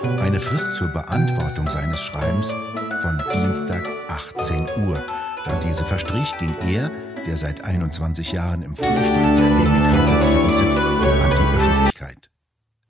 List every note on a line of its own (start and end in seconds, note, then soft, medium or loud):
0.01 0.46 B2 medium
0.01 0.46 B2 soft
0.01 2.16 G4 soft
0.01 0.16 B4 medium
0.01 2.17 D5 soft
0.18 0.43 D5 medium
0.46 0.58 E5 medium
0.56 0.98 G3 medium
0.56 0.97 G4 medium
0.56 1.09 F#5 medium
0.56 0.98 D6 soft
1.12 1.55 B2 medium
1.12 1.55 B2 soft
1.12 1.37 G5 medium
1.40 1.65 F#5 medium
1.66 2.07 G3 medium
1.66 2.07 G4 medium
1.66 1.92 E5 medium
1.66 2.07 D6 medium
1.93 2.19 D5 medium
2.17 3.24 A3 soft
2.17 3.26 E4 soft
2.17 3.27 A4 soft
2.21 2.64 A2 soft
2.21 2.65 A2 medium
2.21 2.47 C#5 medium
2.49 2.74 D5 medium
2.75 3.17 A3 medium
2.75 3.16 E4 medium
2.75 2.89 E5 medium
2.75 3.16 A5 soft
2.91 3.16 F#5 medium
3.19 3.31 E5 medium
3.26 4.34 A3 soft
3.26 4.35 F#4 soft
3.26 4.36 A4 soft
3.30 3.73 D2 soft
3.30 3.74 D2 medium
3.30 3.43 D5 medium
3.44 3.70 F#5 medium
3.73 3.85 E5 medium
3.85 4.26 A3 soft
3.85 4.27 F#4 medium
3.85 4.11 D5 medium
3.85 4.26 A5 soft
4.35 5.44 B3 soft
4.35 5.45 F#4 soft
4.35 5.46 A4 soft
4.35 4.65 D#5 medium
4.39 4.83 D#2 medium
4.39 4.83 D#2 soft
4.67 4.93 C#5 medium
4.94 5.35 B3 soft
4.94 5.36 F#4 soft
4.94 5.08 B4 medium
4.94 5.36 A5 soft
5.08 5.34 A4 medium
5.37 5.49 B4 medium
5.46 6.56 B3 soft
5.46 6.56 D4 soft
5.46 6.57 G4 soft
5.46 5.76 C#5 medium
5.50 5.94 E2 medium
5.50 5.94 E2 soft
5.77 6.04 B4 medium
6.05 6.47 D4 soft
6.05 6.47 E4 soft
6.05 6.31 A4 medium
6.05 6.47 G5 soft
6.33 6.46 G4 medium
6.48 6.60 F#4 medium
6.57 7.05 A2 medium
6.57 8.77 A3 soft
6.57 8.78 C#4 soft
6.57 8.79 E4 soft
6.61 7.04 A2 soft
6.61 7.13 F#4 medium
7.16 7.58 C#4 soft
7.16 7.58 E4 soft
7.16 8.52 E4 soft
7.16 7.58 A5 soft
7.72 8.16 E2 soft
7.72 8.16 E2 medium
8.27 8.69 C#4 soft
8.27 8.69 E4 soft
8.27 8.70 A5 soft
8.78 9.88 A3 medium
8.78 9.89 D4 medium
8.78 9.90 F#4 medium
8.82 11.00 D2 medium
8.82 9.90 D4 medium
8.82 8.96 F#4 medium
8.82 8.96 F#5 loud
8.96 9.24 G4 medium
8.96 9.23 G4 medium
8.96 9.25 G5 medium
9.23 9.38 A4 medium
9.23 9.37 A4 medium
9.23 9.40 A5 medium
9.38 9.64 B4 medium
9.38 9.66 B4 medium
9.38 9.66 B5 loud
9.65 9.93 A4 medium
9.65 9.92 A4 medium
9.65 9.93 A5 loud
9.90 10.99 B3 medium
9.90 10.99 E4 medium
9.90 10.47 E4 medium
9.90 11.00 G4 medium
9.90 10.07 B4 medium
9.90 10.07 B4 loud
9.90 10.07 B5 loud
10.07 10.21 D5 medium
10.07 10.20 D5 medium
10.07 10.13 D6 medium
10.20 10.49 C#5 medium
10.20 10.47 C#5 medium
10.20 10.48 C#6 loud
10.47 10.76 E4 medium
10.47 10.75 D5 medium
10.47 10.74 D5 medium
10.47 10.75 D6 loud
10.75 11.03 F#4 medium
10.75 10.83 B4 medium
10.75 11.02 B4 medium
10.75 11.03 B5 loud
10.99 11.90 A3 medium
10.99 11.90 E4 medium
10.99 11.90 G4 medium
10.99 11.57 G4 medium
10.99 11.29 C#5 medium
10.99 11.11 C#5 medium
10.99 11.31 C#6 loud
11.04 11.90 C#2 medium
11.30 11.39 B4 medium
11.30 11.57 B4 medium
11.30 11.58 B5 loud
11.57 11.90 G4 medium
11.57 11.86 A4 loud
11.57 11.85 A4 medium
11.57 11.85 A5 loud
11.85 11.90 G4 medium
11.85 11.90 G5 loud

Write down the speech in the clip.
eine Frist zur Beantwortung seines Schreibens von Dienstag 18 Uhr. Da diese verstrich, ging er, der seit 21 Jahren im Vorstand der BBK-Versicherung sitzt, an die Öffentlichkeit.